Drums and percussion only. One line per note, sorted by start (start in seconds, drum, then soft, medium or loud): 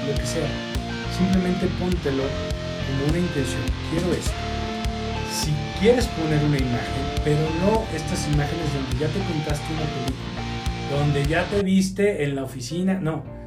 0.16 kick medium
0.16 crash medium
0.75 kick loud
0.75 snare loud
0.75 crash medium
1.33 kick medium
1.33 crash medium
1.92 kick loud
1.92 crash medium
2.50 kick medium
2.50 crash medium
3.09 kick loud
3.09 snare loud
3.09 crash medium
3.67 kick medium
3.67 crash medium
3.97 snare medium
4.12 snare loud
4.26 kick loud
4.26 crash medium
4.84 kick medium
4.84 crash medium
5.43 kick loud
5.43 snare loud
5.43 crash medium
6.01 kick medium
6.01 crash medium
6.59 kick loud
6.59 crash medium
7.17 kick medium
7.17 crash medium
7.75 kick loud
7.75 snare loud
7.75 crash medium
8.33 kick medium
8.33 crash medium
8.92 kick loud
8.92 crash medium
9.49 kick medium
9.49 crash medium
10.08 kick loud
10.08 snare loud
10.08 crash medium
10.66 kick medium
10.66 crash medium
11.24 kick loud
11.24 crash medium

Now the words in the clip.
Lo que sea. Simplemente póntelo como una intención. Quiero esto. Si quieres poner una imagen, pero no estas imágenes donde ya te contaste una película, donde ya te viste en la oficina, no.